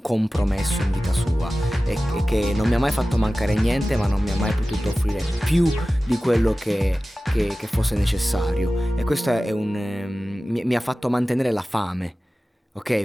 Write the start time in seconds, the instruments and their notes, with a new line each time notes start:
0.35 acid bass A#2, analog synth pad F3 A#3 A#4, kick, closed hi-hat, tambourine, shaker
0.47 sub bass A#1, snare, closed hi-hat, tambourine
0.58 sub bass A#1, acid bass D#3, snare, open hi-hat, tambourine, cowbell, shaker
0.70 acid bass F3, snare, closed hi-hat, tambourine
0.81 acid bass C#3, kick, snare, clap, closed hi-hat, tambourine, shaker
0.94 acid bass A#2, closed hi-hat, tambourine, cowbell
1.04 sub bass A#1, acid bass A#1, snare, open hi-hat, tambourine, shaker
1.17 acid bass A#2, snare, closed hi-hat, tambourine
1.27 acid bass A#2, kick, closed hi-hat, tambourine, cowbell, shaker
1.40 acid bass A#2, snare, closed hi-hat, tambourine
1.50 sub bass A#1, acid bass D#3, open hi-hat, tambourine
1.63 acid bass A#2, closed hi-hat, tambourine, cowbell
1.73 acid bass A#2, kick, snare, clap, closed hi-hat, tambourine, shaker
1.86 acid bass A#2, closed hi-hat, tambourine
1.96 sub bass A#1, acid bass C#3, open hi-hat, tambourine, cowbell, shaker
2.09 acid bass F3, closed hi-hat, tambourine
2.19 kick, closed hi-hat, tambourine, shaker
2.32 sub bass A#1, acid bass A#2, snare, closed hi-hat, tambourine, cowbell
2.42 sub bass A#1, acid bass C#4, open hi-hat, tambourine, shaker
2.55 acid bass A#2, snare, closed hi-hat, tambourine
2.65 acid bass C#3, kick, snare, clap, closed hi-hat, tambourine, cowbell, shaker
2.78 acid bass A#2, snare, closed hi-hat, tambourine
2.89 sub bass A#1, acid bass G#3, open hi-hat, tambourine, shaker
3.01 snare, closed hi-hat, tambourine, cowbell
3.11 acid bass F3, analog synth pad G#4, kick, closed hi-hat, tambourine, shaker
3.24 acid bass A#2, clap, closed hi-hat, tambourine
3.35 sub bass A#1, open hi-hat, tambourine, cowbell, shaker
3.47 acid bass A#2, closed hi-hat, tambourine
3.57 acid bass C#3, kick, snare, clap, closed hi-hat, tambourine, shaker
3.70 acid bass A#2, snare, closed hi-hat, tambourine, cowbell
3.81 sub bass A#1, acid bass G#3, snare, open hi-hat, tambourine, shaker
3.93 acid bass G#2, snare, closed hi-hat, tambourine
4.04 acid bass A#2, kick, closed hi-hat, tambourine, cowbell, shaker
4.17 sub bass A#1, snare, closed hi-hat, tambourine
4.27 sub bass A#1, acid bass D#3, snare, open hi-hat, tambourine, shaker
4.40 acid bass F3, snare, closed hi-hat, tambourine, cowbell
4.50 acid bass C#3, kick, snare, clap, closed hi-hat, tambourine, shaker
4.63 acid bass A#2, closed hi-hat, tambourine
4.73 sub bass A#1, acid bass A#1, snare, open hi-hat, tambourine, cowbell, shaker
4.86 acid bass A#2, snare, closed hi-hat, tambourine
4.96 acid bass A#2, kick, closed hi-hat, tambourine, shaker
5.09 acid bass A#2, snare, closed hi-hat, tambourine, cowbell
5.19 sub bass A#1, acid bass D#3, snare, open hi-hat, tambourine, shaker
5.25 snare, shaker
5.30 acid bass A#2, snare, closed hi-hat, tambourine, shaker
5.37 snare, shaker
5.42 acid bass A#2, kick, snare, clap, closed hi-hat, tambourine, cowbell, shaker
5.55 acid bass A#2, closed hi-hat, tambourine
5.66 sub bass A#1, acid bass C#3, open hi-hat, tambourine, shaker
5.78 acid bass F3, snare, closed hi-hat, tambourine, cowbell
5.89 kick, closed hi-hat, tambourine, shaker
6.01 snare, closed hi-hat, tambourine
6.12 open hi-hat, tambourine, cowbell, shaker
6.24 snare, closed hi-hat, tambourine
6.35 kick, snare, clap, closed hi-hat, tambourine, shaker
6.47 snare, closed hi-hat, tambourine, cowbell
6.58 open hi-hat, tambourine, shaker
6.70 snare, closed hi-hat, tambourine
6.81 kick, closed hi-hat, tambourine, cowbell, shaker
6.93 clap, closed hi-hat, tambourine
7.04 open hi-hat, tambourine
7.17 closed hi-hat, tambourine, cowbell
7.27 kick, snare, clap, closed hi-hat, tambourine, shaker
7.40 snare, closed hi-hat, tambourine
7.50 snare, open hi-hat, tambourine, cowbell, shaker
7.63 snare, closed hi-hat, tambourine
7.73 sub bass A#1, acid bass A#2, analog synth pad F3 A#3 A#4, kick, snare
7.96 sub bass A#1, acid bass A#2, kick, crash